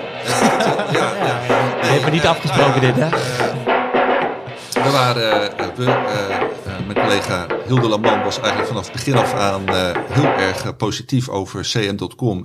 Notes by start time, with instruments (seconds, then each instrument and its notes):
0.13 fingered electric bass B1, open hi-hat
0.28 snare
0.39 fingered electric bass B1, snare, open hi-hat
0.67 fingered electric bass B1, kick, open hi-hat
0.94 fingered electric bass B1, kick, open hi-hat
1.21 fingered electric bass B1, kick, open hi-hat
1.49 fingered electric bass B2, snare, open hi-hat
1.76 fingered electric bass B1, snare, open hi-hat
1.90 kick
2.02 fingered electric bass B1, kick, open hi-hat
2.30 fingered electric bass B1, open hi-hat
2.57 fingered electric bass B1, snare, open hi-hat
2.85 fingered electric bass B1, kick, open hi-hat
3.12 fingered electric bass B1, kick, open hi-hat
3.39 fingered electric bass B1, kick, open hi-hat
3.66 fingered electric bass B1, snare
3.94 fingered electric bass B1, snare
4.08 snare
4.20 fingered electric bass B1, kick, open hi-hat
4.48 fingered electric bass B1, open hi-hat
4.76 fingered electric bass B1, snare, open hi-hat
5.04 fingered electric bass B1, open hi-hat
5.31 fingered electric bass A1, kick, open hi-hat
5.58 kick, open hi-hat
5.85 fingered electric bass B1, snare, open hi-hat
6.14 fingered electric bass B1, open hi-hat
6.29 snare
6.41 fingered electric bass B1, kick, open hi-hat
6.68 fingered electric bass B1, open hi-hat
6.96 fingered electric bass B1, snare, open hi-hat
7.23 fingered electric bass B1, open hi-hat
7.50 fingered electric bass B1, kick, open hi-hat
7.77 fingered electric bass F#1, kick, open hi-hat
8.04 fingered electric bass B1, snare, open hi-hat
8.31 open hi-hat
8.46 snare
8.58 fingered electric bass A#1, kick, open hi-hat
8.86 fingered electric bass A#1, open hi-hat
9.14 fingered electric bass A#1, snare, open hi-hat
9.40 fingered electric bass A#1, open hi-hat
9.68 fingered electric bass G#1, kick, open hi-hat
9.95 kick, open hi-hat
10.10 snare
10.23 fingered electric bass A#1, snare, open hi-hat
10.49 fingered electric bass A#1, open hi-hat